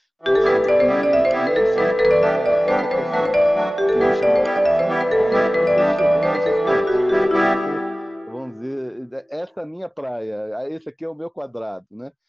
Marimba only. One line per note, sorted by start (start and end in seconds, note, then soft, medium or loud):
0.26 0.35 G4 medium
0.35 0.45 A4 medium
0.46 0.68 B4 medium
0.69 0.79 D5 medium
0.80 1.01 C5 medium
1.03 1.12 D5 medium
1.13 1.23 E5 medium
1.25 1.46 C5 medium
1.47 1.55 B4 medium
1.56 1.76 A4 medium
1.78 1.98 B4 medium
1.99 2.04 A4 medium
1.99 2.02 B4 medium
2.05 2.11 B4 medium
2.11 2.22 D5 medium
2.23 2.45 E5 medium
2.46 2.68 D5 medium
2.68 2.78 C5 medium
2.79 2.89 B4 medium
2.91 3.13 C5 medium
3.13 3.24 B4 medium
3.25 3.30 C5 medium
3.34 3.79 D5 medium
3.78 3.90 G4 medium
3.89 4.00 A4 medium
4.01 4.23 B4 medium
4.23 4.34 D5 medium
4.36 4.55 C5 medium
4.56 4.66 D5 medium
4.66 4.78 E5 medium
4.79 4.99 C5 medium
5.01 5.12 B4 medium
5.11 5.34 A4 medium
5.32 5.42 B4 medium
5.54 5.66 B4 medium
5.67 5.78 D5 medium
5.78 6.01 E5 medium
5.99 6.22 D5 medium
6.23 6.34 C5 medium
6.35 6.44 B4 medium
6.46 6.68 A4 medium
6.67 6.89 G4 medium
6.87 6.97 F#4 medium
7.09 7.30 G4 medium
7.31 7.52 E4 medium